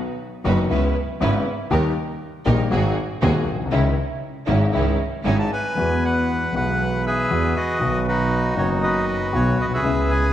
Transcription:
0.44 0.66 F#1 medium
0.44 0.66 F#2 medium
0.44 0.66 D#3 medium
0.44 0.66 F#3 medium
0.44 0.66 B3 medium
0.44 0.66 D#4 medium
0.44 0.66 F#4 medium
0.44 0.66 B4 medium
0.70 0.92 C#2 medium
0.70 0.92 C#3 medium
0.70 0.92 G#3 medium
0.70 0.92 B3 medium
0.70 0.91 C#4 medium
0.70 0.91 E4 medium
0.70 0.92 E4 medium
0.70 0.91 B4 medium
1.21 1.42 G#1 medium
1.21 1.42 G#2 medium
1.21 1.42 C#3 medium
1.21 1.42 G#3 medium
1.21 1.42 B3 medium
1.21 1.42 C#4 medium
1.21 1.42 E4 medium
1.21 1.42 B4 medium
1.71 1.92 D#2 medium
1.71 1.92 D#3 medium
1.71 1.92 G3 medium
1.71 1.92 A#3 medium
1.71 1.92 D#4 medium
1.71 1.92 G4 medium
1.71 1.92 A#4 medium
2.45 2.67 A#1 medium
2.45 2.67 A#1 loud
2.45 2.67 A#2 medium
2.45 2.67 D#3 medium
2.45 2.67 G3 medium
2.45 2.67 A#3 medium
2.45 2.67 D#4 medium
2.45 2.67 G4 medium
2.45 2.67 A#4 medium
2.70 2.92 G#1 medium
2.70 2.92 G#2 medium
2.70 2.92 D#3 medium
2.70 2.92 G#3 medium
2.70 2.92 C4 medium
2.70 2.92 F#4 medium
2.70 2.92 G#4 medium
3.21 3.43 D#1 medium
3.21 3.43 D#2 medium
3.21 3.43 D#3 medium
3.21 3.43 G#3 medium
3.21 3.43 C4 medium
3.21 3.43 F#4 medium
3.21 3.43 G#4 medium
3.47 3.72 B1 medium
3.53 3.59 A#1 medium
3.59 3.65 B1 medium
3.65 3.72 C2 medium
3.71 3.93 C#2 medium
3.71 3.93 C#3 medium
3.71 3.93 D#3 medium
3.71 3.93 G#3 medium
3.71 3.93 C#4 medium
3.71 3.93 D#4 medium
3.71 3.93 E4 medium
4.47 4.69 G#1 medium
4.47 4.69 G#2 medium
4.47 4.69 D#3 medium
4.47 4.69 G#3 medium
4.47 4.69 C#4 medium
4.47 4.69 D#4 medium
4.47 4.69 E4 medium
4.72 4.95 C#2 medium
4.72 4.95 C#3 medium
4.72 4.94 D#3 medium
4.72 4.95 G#3 medium
4.72 4.95 C#4 medium
4.72 4.95 D#4 medium
4.72 4.95 E4 medium
5.24 5.47 G#1 medium
5.24 5.47 G#2 medium
5.24 5.47 D#3 medium
5.24 5.47 G#3 medium
5.24 5.47 C#4 medium
5.24 5.47 D#4 medium
5.24 5.47 E4 medium
5.24 5.38 G#5 medium
5.39 5.51 A5 medium
5.53 6.04 B4 medium
5.53 6.05 G#5 medium
5.76 6.50 E2 medium
5.76 6.51 E2 medium
5.76 6.50 E3 medium
5.76 6.50 G#3 soft
5.76 6.51 B3 soft
5.76 6.51 F#4 medium
6.05 6.55 B4 medium
6.05 6.54 F#5 medium
6.52 7.26 B1 medium
6.52 7.27 B1 medium
6.52 7.26 B2 medium
6.52 7.25 E3 medium
6.52 7.26 G#3 soft
6.52 7.27 B3 soft
6.52 7.27 F#4 medium
6.52 7.02 F#5 medium
6.57 7.05 B4 medium
7.06 7.78 G#4 medium
7.06 7.55 B4 medium
7.06 7.58 E5 medium
7.30 7.52 E2 medium
7.30 7.52 E3 medium
7.30 7.52 G#3 medium
7.30 7.52 B3 medium
7.30 7.52 F#4 medium
7.56 8.06 F#4 medium
7.56 8.06 B4 medium
7.56 8.03 D#5 medium
7.79 8.54 B1 medium
7.79 8.54 B2 medium
7.79 8.53 D#3 medium
7.79 8.53 F#3 medium
7.79 8.54 B3 medium
7.79 8.55 F#4 medium
8.08 9.05 D#4 medium
8.08 8.82 F#4 medium
8.08 8.55 B4 medium
8.55 9.29 F#1 medium
8.55 9.30 F#1 medium
8.55 9.29 F#2 medium
8.55 9.28 D#3 medium
8.55 9.29 F#3 medium
8.55 9.30 B3 medium
8.55 8.70 C#5 medium
8.59 9.31 F#4 medium
8.83 9.81 F#4 medium
8.83 9.73 B4 medium
8.83 9.30 D#5 medium
9.32 9.55 B1 medium
9.32 9.55 B2 medium
9.32 9.54 D#3 medium
9.32 9.54 F#3 medium
9.32 9.55 B3 medium
9.32 9.55 F#4 medium
9.32 9.58 C#5 medium
9.59 9.84 B1 medium
9.59 9.66 D#5 medium
9.65 9.71 A#1 soft
9.71 9.78 B1 medium
9.71 10.33 G#4 medium
9.71 10.33 B4 medium
9.71 10.11 E5 medium
9.77 9.84 C2 medium
9.82 10.33 C#2 medium
9.82 10.33 C#3 medium
9.82 10.33 G#3 medium
9.82 10.33 B3 medium
9.86 10.33 E4 medium
10.11 10.33 G#5 medium

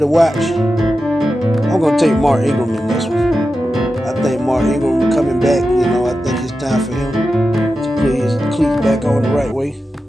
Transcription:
0.14 0.34 D3 medium
0.35 0.46 D3 medium
0.35 0.46 F3 medium
0.35 0.47 A3 medium
0.35 0.49 E4 medium
0.47 0.79 F4 medium
0.56 0.88 A2 medium
0.77 0.88 D3 medium
0.77 0.89 F3 medium
0.77 0.89 A3 medium
0.77 0.99 E4 medium
0.98 1.19 D3 medium
0.98 1.33 D4 medium
1.20 1.31 D3 medium
1.20 1.31 F3 medium
1.20 1.32 A3 medium
1.31 1.63 B3 medium
1.41 1.73 A2 medium
1.62 1.73 D3 medium
1.62 1.73 F3 medium
1.62 1.74 A3 medium
1.62 1.83 D4 medium
1.83 2.03 D3 medium
1.83 2.07 D4 loud
2.04 2.15 D3 medium
2.04 2.15 F3 medium
2.04 2.16 A3 medium
2.04 2.29 A3 medium
2.27 2.58 A2 medium
2.27 2.50 B3 medium
2.47 2.58 D3 medium
2.47 2.58 F3 medium
2.47 2.68 A3 medium
2.47 2.59 A3 medium
2.68 2.87 D3 medium
2.68 3.11 A3 medium
2.89 3.00 D3 medium
2.89 3.00 F3 medium
2.89 3.00 B3 medium
3.09 3.42 A2 medium
3.09 3.34 F4 loud
3.32 3.43 D3 medium
3.32 3.43 F3 medium
3.32 3.43 A3 medium
3.32 3.56 D4 medium
3.53 3.85 F2 medium
3.53 3.97 B3 medium
3.74 3.85 C3 medium
3.74 3.85 F3 medium
3.74 3.85 A3 medium
3.96 4.15 C3 medium
3.96 4.39 C4 medium
4.16 4.27 C3 medium
4.16 4.27 F3 medium
4.16 4.28 A3 medium
4.38 4.70 F2 medium
4.38 4.81 D4 medium
4.58 4.69 C3 medium
4.58 4.70 F3 medium
4.58 4.70 A3 medium
4.80 4.99 C3 medium
4.80 5.24 E4 medium
5.00 5.11 C3 medium
5.00 5.11 F3 medium
5.00 5.12 A3 medium
5.22 5.53 F2 medium
5.22 5.68 F4 loud
5.41 5.53 C3 medium
5.41 5.53 F3 medium
5.41 5.53 B3 medium
5.63 5.82 C3 medium
5.68 5.80 F#4 loud
5.80 5.95 C3 medium
5.80 5.95 F3 medium
5.80 5.93 F4 loud
5.84 5.95 A3 medium
5.93 6.05 F#4 loud
6.05 6.37 F2 medium
6.05 6.49 F4 loud
6.26 6.38 C3 medium
6.26 6.38 F3 medium
6.26 6.39 B3 medium
6.49 6.67 C3 medium
6.69 6.80 C3 medium
6.69 6.81 F3 medium
6.69 6.81 A3 medium
6.92 7.12 D3 medium
7.13 7.23 D3 medium
7.13 7.24 F3 medium
7.13 7.24 A3 medium
7.13 7.23 E4 medium
7.24 7.57 F4 loud
7.33 7.64 A2 medium
7.53 7.64 D3 medium
7.53 7.65 F3 medium
7.53 7.65 A3 medium
7.53 7.75 E4 medium
7.76 7.95 D3 medium
7.76 8.08 D4 medium
7.97 8.07 D3 medium
7.97 8.08 F3 medium
7.97 8.08 A3 medium
8.07 8.40 B3 medium
8.19 8.50 A2 medium
8.39 8.49 D3 medium
8.39 8.50 F3 soft
8.39 8.50 A3 medium
8.39 8.59 D4 medium
8.60 8.81 D3 medium
8.60 8.82 D4 medium
8.81 8.92 D3 medium
8.81 8.92 F3 medium
8.81 9.01 A3 medium
8.81 8.93 A3 medium
9.01 9.35 A2 medium
9.01 9.24 B3 medium
9.22 9.34 D3 medium
9.22 9.34 F3 medium
9.22 9.43 A3 medium
9.22 9.34 B3 medium
9.44 9.52 D3 medium
9.44 9.52 A3 medium

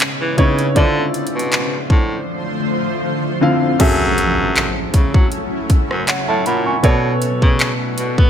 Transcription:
0.00 0.73 C#3 medium
0.00 0.73 G#3 medium
0.00 0.72 B3 medium
0.00 0.73 C#4 medium
0.00 clap loud
0.00 closed hi-hat medium
0.21 0.34 E3 loud
0.37 0.65 C#3 medium
0.37 0.68 C#3 loud
0.37 0.65 B3 medium
0.37 0.65 D#4 medium
0.37 0.65 E4 medium
0.37 0.66 C#5 loud
0.37 kick loud
0.37 closed hi-hat soft
0.59 closed hi-hat medium
0.75 1.81 D3 medium
0.75 1.06 D3 loud
0.75 3.77 D3 medium
0.75 3.77 F3 medium
0.75 3.77 A3 medium
0.75 1.81 E4 medium
0.75 1.82 F4 medium
0.75 1.81 C5 medium
0.75 3.77 C5 medium
0.75 1.82 D5 loud
0.75 kick loud
0.75 closed hi-hat medium
1.14 closed hi-hat medium
1.27 closed hi-hat medium
1.35 1.78 B2 loud
1.39 closed hi-hat medium
1.52 clap loud
1.52 closed hi-hat medium
1.90 2.20 A2 medium
1.90 kick medium
3.41 3.69 D3 medium
3.41 3.69 C4 medium
3.41 3.69 E4 medium
3.41 3.69 F4 medium
3.41 3.69 F5 loud
3.79 4.72 F#2 loud
3.79 4.85 F#3 medium
3.79 6.81 F#3 medium
3.79 6.81 A3 medium
3.79 4.85 C#4 medium
3.79 6.81 C#4 medium
3.79 6.81 E4 medium
3.79 4.85 G#4 medium
3.79 4.85 A4 medium
3.79 4.86 E5 loud
3.79 kick loud
3.79 closed hi-hat medium
3.79 crash loud
3.79 impact medium
4.18 closed hi-hat medium
4.56 clap loud
4.56 closed hi-hat medium
4.94 5.10 C#3 medium
4.94 kick medium
4.94 closed hi-hat medium
5.14 5.28 F#3 medium
5.14 kick loud
5.32 closed hi-hat medium
5.70 5.78 F#2 soft
5.70 kick medium
5.70 closed hi-hat medium
5.91 6.04 F#2 loud
5.91 cross-stick medium
6.08 6.28 C#5 medium
6.08 6.27 F#5 medium
6.08 clap loud
6.08 closed hi-hat medium
6.28 6.42 A2 medium
6.28 6.45 E5 medium
6.28 6.45 A5 medium
6.46 6.75 A#2 loud
6.46 6.65 F#5 medium
6.46 6.65 B5 medium
6.46 closed hi-hat medium
6.66 7.03 G#5 medium
6.66 7.02 C#6 medium
6.83 7.89 B2 medium
6.83 7.13 B2 loud
6.83 8.30 A3 medium
6.83 7.89 B3 medium
6.83 8.30 B3 medium
6.83 8.30 F#4 medium
6.83 7.89 A4 medium
6.83 7.89 C#5 loud
6.83 7.89 D5 medium
6.83 kick loud
6.83 closed hi-hat medium
7.22 closed hi-hat medium
7.42 7.72 C#3 medium
7.42 kick medium
7.60 clap loud
7.60 closed hi-hat medium
7.98 8.14 B2 medium
7.98 closed hi-hat medium
8.18 8.30 B3 medium
8.18 kick loud

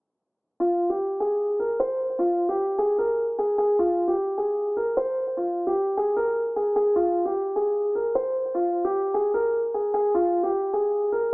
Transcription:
0.60 0.88 F4 medium
0.90 1.18 G4 medium
1.20 1.57 G#4 medium
1.60 1.78 A#4 medium
1.80 2.17 C5 medium
2.19 2.47 F4 medium
2.49 2.77 G4 medium
2.78 2.97 G#4 medium
2.98 3.36 A#4 medium
3.39 3.57 G#4 medium
3.58 3.77 G#4 medium
3.79 4.06 F4 medium
4.08 4.36 G4 medium
4.38 4.75 G#4 medium
4.77 4.96 A#4 medium
4.97 5.34 C5 medium
5.37 5.65 F4 medium
5.67 5.95 G4 medium
5.97 6.16 G#4 medium
6.16 6.54 A#4 loud
6.56 6.74 G#4 medium
6.76 6.95 G#4 medium
6.96 7.24 F4 loud
7.25 7.54 G4 medium
7.56 7.93 G#4 medium
7.95 8.14 A#4 medium
8.15 8.53 C5 medium
8.55 8.83 F4 loud
8.85 9.13 G4 medium
9.14 9.33 G#4 medium
9.34 9.71 A#4 medium
9.74 9.92 G#4 medium
9.94 10.13 G#4 medium
10.14 10.42 F4 medium
10.43 10.71 G4 medium
10.73 11.11 G#4 medium
11.12 11.31 A#4 medium

